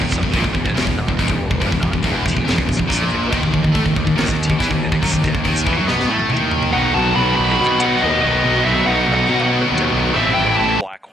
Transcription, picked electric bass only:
0.02 0.12 E1 medium
0.13 0.22 E1 medium
0.24 0.33 E1 medium
0.34 0.44 A#1 medium
0.45 0.54 E1 medium
0.55 0.65 E1 medium
0.66 0.75 E1 medium
0.76 0.86 E1 medium
0.87 1.07 E1 medium
1.09 1.18 E1 medium
1.19 1.29 F1 medium
1.30 1.49 E1 medium
1.51 1.61 E1 medium
1.62 1.71 G1 loud
1.73 1.82 E1 medium
1.83 1.93 E1 medium
1.93 2.03 E1 medium
2.05 2.24 E1 medium
2.26 2.35 E1 medium
2.37 2.46 E1 medium
2.46 2.56 F1 medium
2.58 2.68 E1 medium
2.69 2.79 E1 medium
2.80 2.89 E1 medium
2.91 3.30 A#1 medium
3.33 3.43 D#2 medium
3.44 3.53 D#2 medium
3.54 3.63 D#2 medium
3.65 3.74 D#2 medium
3.75 3.85 A2 medium
3.86 3.96 D#2 medium
3.97 4.06 D#2 medium
4.07 4.17 D#2 medium
4.17 4.27 D#2 medium
4.29 4.48 D#2 medium
4.50 4.60 D#2 medium
4.60 4.70 E2 loud
4.71 4.91 D#2 medium
4.92 5.02 D#2 medium
5.03 5.12 F#2 loud
5.13 5.23 D#2 medium
5.24 5.34 D#2 medium
5.35 5.45 D#2 medium
5.45 5.65 D#2 medium
5.67 5.77 E2 medium
5.79 5.88 F#2 medium
5.90 6.09 B2 medium
6.11 6.30 A2 loud
6.31 6.71 D#2 medium
6.76 6.92 B1 loud
6.95 7.12 B1 medium
7.17 7.34 B1 medium
7.39 7.56 B1 medium
7.61 7.94 B2 loud
8.04 8.20 D#2 medium
8.24 8.41 B1 medium
8.44 8.61 B1 medium
8.66 8.83 B1 medium
8.87 9.04 B1 loud
9.08 9.25 B1 loud
9.29 9.64 B2 loud
9.72 9.89 D#2 medium
9.93 10.11 B1 medium
10.16 10.33 A1 loud
10.38 10.54 A1 medium
10.59 10.76 A1 medium

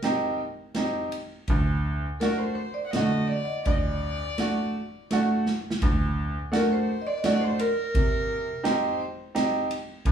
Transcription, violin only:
0.00 0.38 A#4 medium
2.20 2.40 A#4 medium
2.39 2.85 C5 medium
2.86 2.92 F#5 medium
2.91 3.29 D#5 medium
3.28 3.64 D5 medium
3.64 3.73 D5 medium
3.71 3.79 D#5 medium
3.78 5.09 D5 loud
6.53 6.69 A#4 medium
6.72 7.08 C5 medium
7.07 7.24 D5 medium
7.26 7.46 D5 medium
7.44 7.61 C5 medium
7.60 8.67 A#4 loud
8.65 8.73 C5 medium
8.71 8.80 A#4 medium
8.78 9.01 C5 medium

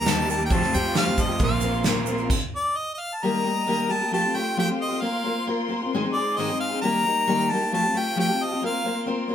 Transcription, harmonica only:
0.00 0.09 A#5 loud
0.09 0.27 A5 loud
0.31 0.45 A5 loud
0.46 0.55 G5 medium
0.53 0.77 A5 medium
0.75 0.97 G5 medium
0.98 1.22 F5 medium
1.21 1.43 D#5 medium
1.44 1.85 F5 medium
2.55 2.78 D5 medium
2.77 2.94 D#5 medium
2.94 3.01 D#5 medium
3.00 3.17 F5 medium
3.15 3.25 A5 medium
3.23 3.94 A#5 loud
3.92 4.13 A5 loud
4.14 4.38 A5 loud
4.36 4.58 G5 medium
4.60 4.69 G5 medium
4.81 5.03 D#5 medium
5.01 5.47 F5 medium
6.13 6.38 D5 medium
6.37 6.59 D#5 medium
6.60 6.81 F5 medium
6.82 7.51 A#5 loud
7.50 7.72 A5 loud
7.74 8.00 A5 loud
7.98 8.19 G5 medium
8.20 8.45 G5 loud
8.44 8.64 D#5 medium
8.66 9.06 F5 medium

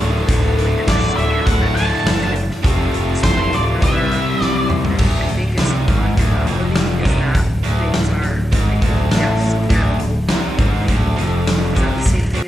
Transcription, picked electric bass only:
0.00 0.22 D1 medium
0.29 0.73 D1 medium
0.88 1.10 D1 medium
1.16 1.39 D1 medium
1.47 1.91 D1 loud
2.04 2.49 F#1 medium
2.64 2.86 F1 medium
2.93 3.15 F1 medium
3.24 3.46 F1 medium
3.52 3.74 D1 medium
3.83 4.05 C2 loud
4.11 4.33 C2 medium
4.41 4.85 C2 medium
4.99 5.27 D1 medium
5.28 5.56 D1 medium
5.58 5.86 C2 medium
5.88 6.16 G#1 medium
6.18 6.45 D1 loud
6.47 7.02 F1 medium
7.06 7.33 C2 loud
7.35 7.62 D1 medium
7.64 7.92 D1 medium
7.94 8.21 D1 medium
8.23 8.51 D1 medium
8.53 8.80 G#1 loud
8.83 9.09 D1 medium
9.10 9.66 A1 medium
9.70 9.98 D1 loud
10.28 10.56 C2 loud
10.59 10.87 G#1 loud
10.89 11.16 D1 loud
11.17 11.72 F1 medium
11.77 12.04 C2 medium
12.06 12.33 D1 medium
12.35 12.43 D1 medium

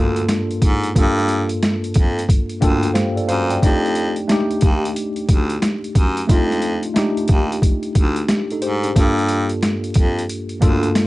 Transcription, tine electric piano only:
0.00 0.95 G2 medium
0.00 0.96 A#3 medium
0.00 0.97 D4 medium
0.00 0.98 F4 medium
0.00 2.94 G4 medium
0.00 0.99 A4 loud
0.95 1.96 G2 medium
0.95 1.97 A#3 medium
0.95 1.97 D4 medium
0.95 1.98 F4 medium
0.99 1.98 A4 loud
2.60 3.39 G2 medium
2.60 3.40 A#3 medium
2.60 3.40 D4 medium
2.60 3.41 F4 medium
2.60 2.93 G5 medium
2.64 2.96 A4 loud
2.94 3.15 G4 medium
2.94 3.15 C5 medium
2.94 3.14 F5 medium
3.16 3.28 A4 medium
3.16 3.28 D5 medium
3.28 3.49 C5 medium
3.28 3.49 F5 medium
3.50 3.82 D5 medium
3.50 3.82 G5 medium
3.62 4.17 A3 medium
3.62 4.18 D4 medium
3.62 4.18 D#4 medium
3.67 4.19 G4 medium
4.28 5.29 A3 medium
4.28 5.30 D4 medium
4.28 5.31 D#4 medium
4.32 5.32 G4 loud
6.27 6.83 A3 medium
6.27 6.83 D4 medium
6.27 6.84 D#4 medium
6.31 6.85 F4 medium
6.94 7.96 A3 medium
6.94 7.96 D4 medium
6.94 7.96 D#4 medium
6.98 7.97 G4 loud
8.28 8.49 D4 medium
8.28 8.49 G4 medium
8.52 8.63 D#4 medium
8.52 8.63 A4 medium
8.62 8.82 G4 medium
8.62 8.82 C5 medium
8.84 8.96 D4 medium
8.84 9.15 G4 medium
8.95 9.97 G2 medium
8.95 9.97 A#3 medium
8.95 9.98 D4 medium
8.95 9.98 F4 medium
8.99 9.99 A4 medium
10.60 11.07 G2 medium
10.60 11.07 A#3 medium
10.60 11.07 D4 medium
10.60 11.07 F4 medium
10.64 11.07 A4 loud

